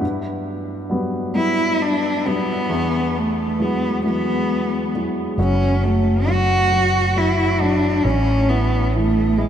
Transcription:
0.01 grand piano G2
0.90 grand piano F#3 G3 B3
1.35 grand piano F#3 G3 B3, cello E4
1.81 cello D4
2.26 grand piano F#3 G3 B3, cello B3
2.69 grand piano E2
3.18 cello A3
3.59 grand piano E3 F#3 G#3, cello B3
4.04 grand piano E3 F#3 G#3, cello B3
4.95 grand piano E3 F#3 G#3
5.38 fretless electric bass F#1, grand piano F#3, cello C#4
5.84 grand piano F#3, cello A3
6.28 grand piano F#3, cello F#4
6.72 grand piano F#3
7.16 grand piano F#3, cello E4
7.61 grand piano F#3, cello D4
8.04 fretless electric bass A1, cello C#4, grand piano C#4
8.49 cello B3, grand piano E4
8.93 grand piano E3, cello A3
9.38 cello G#3, grand piano E4

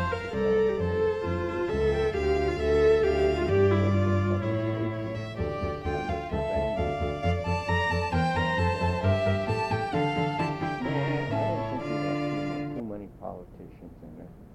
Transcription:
Already playing: cello F2, viola C5, violin F5 A5
0.11 viola A#4, violin A5
0.33 cello C2, viola A4, violin D5 A#5
0.57 violin A#5
0.68 viola G4
0.79 cello F2, viola A4, violin C5 A5
1.02 violin A5
1.24 cello F2, viola F4
1.46 violin A5
1.69 cello C#2, viola A4, violin E5 A5
1.91 violin G5
2.13 cello D2, viola G4, violin F5
2.48 viola F4
2.58 cello D2, viola A4, violin E5
3.03 cello D2, viola G4, violin E5 F5
3.37 viola F4
3.48 cello G2, viola G4, violin D5
3.71 viola E4
3.93 viola F4
4.42 cello A2, viola E4, violin C#5
4.91 violin C#5
5.15 violin E5
5.37 cello D2, violin G4 D5, viola A4
5.62 cello D2, viola A4
5.83 cello D2, violin F4 G5, viola A4
6.08 cello D2, viola A4, violin F5
6.31 cello C#2, viola A4, violin A4 E5
6.55 cello C#2, viola A4
6.77 cello D2, viola A4, violin D5 F5
7.01 cello D2, viola A4
7.22 cello F2, viola A4, violin F5
7.45 cello F2, viola A4, violin A5
7.68 cello F2, viola A4, violin A#5
7.90 cello F2, viola A4, violin A5
8.12 cello E2, viola A#4, violin C5 G5
8.35 cello E2, viola A#4, violin A#5
8.58 cello F2, viola A4, violin A5
8.81 cello F2, viola A4
9.03 cello G2, violin G4 E5, viola A#4
9.26 cello G2, viola A#4
9.48 cello A2, viola A4, violin A5
9.71 cello A2, viola A4, violin G5
9.93 cello D3, violin A4 F5, viola A4
10.16 cello D3, viola A4
10.38 cello D3, viola E4, violin G4 A5
10.61 cello D3, viola E4, violin G5
10.84 cello C#3, viola E4, violin A#4
11.07 viola D4
11.31 cello A2, viola C#4, violin A4 E5
11.55 viola E4, violin C#5
11.79 cello D3, viola F4, violin D5 F5

